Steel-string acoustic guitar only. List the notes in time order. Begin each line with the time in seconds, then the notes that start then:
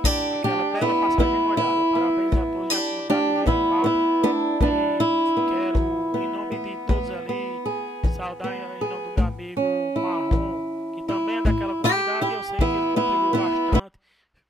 0.04 E2 D4 G4
0.44 D4 G4
0.81 B3 E4
1.19 E3 B3 E4
1.57 E4
1.95 B3
2.32 E2
2.70 D4 G4
3.10 D4 G4
3.46 E3 B3 E4
3.84 B3 E4
4.23 B3 D4
4.61 E2 B3 D4
5.00 E4
5.37 B3
5.75 E3
6.14 B3
6.52 B3
6.89 E2 B3
7.29 B3
7.66 G#4
8.04 E3
8.44 B3
8.81 G#4
9.18 A2
9.57 C#4
9.96 E4
10.32 E3
11.09 E4
11.46 A2 E4
11.84 E4 G4
12.21 E4 G4
12.60 E3 B3 E4
12.96 B3 E4
13.33 B3 E4
13.73 A2 B3 E4